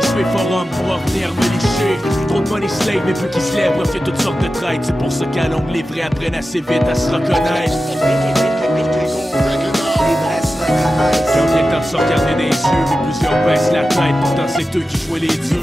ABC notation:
X:1
M:4/4
L:1/16
Q:"Swing" 1/4=181
K:F#
V:1 name="Grand piano"
c2 =e6 z8 | z3 G3 A2 =G3 E G3 ^G | z3 A3 ^B2 =B2 d c B2 A2- | A3 G3 A2 G3 F E2 G2 |
F12- F2 z2 | [K:B] [FBd]2 [DFB]4 d2 [Bdg]3 [Bdf]4 d | [Ace]2 f2 [Ace]3 [FBd]3 [FBd]4 z2 | [Gce]2 [EGc]4 e2 [cea]3 [ceg]4 e |
[^Bdf]2 g2 [Bdf]3 [Gce]3 [Gce]4 z2 | [K:C#mix] [Bce]2 [EGc]4 e2 [cfa]3 g4 f | [^Bdf]2 [GBd]4 f2 [eg=b]3 [ceg]4 e |]
V:2 name="Grand piano" clef=bass
[A,,,A,,]4 [F,CF]4 [B,,,B,,]4 [F,DF]4 | [A,,,A,,]4 [F,CF]4 [D,,D,]4 [A,CD]4 | [G,,,G,,]4 [G,DF]4 [C,,C,]4 [G,DE]4 | [F,,,F,,]4 [A,CF]4 [B,,,B,,B,DF]4 [C,,C,B,CD]4 |
[F,,,F,,]4 [A,C]4 [C,,C,]4 [A,C]4 | [K:B] [B,,D]4 [C,E]4 [E,G]4 [D,F]4 | [C,,C,]4 [F,A,F]4 [D,,D,]4 [F,B,D]4 | [C,,C,]4 [G,CE]4 [G,,,G,,]4 [G,CE]4 |
[D,,D,]4 [G,^B,D]4 [E,,E,]4 [G,C]4 | [K:C#mix] [G,,,G,,]4 [E,B,C]4 [F,,,F,,]4 [F,A,C]4 | [G,,,G,,]4 [F,G,^B,]4 [C,,C,]4 [E,=B,C]4 |]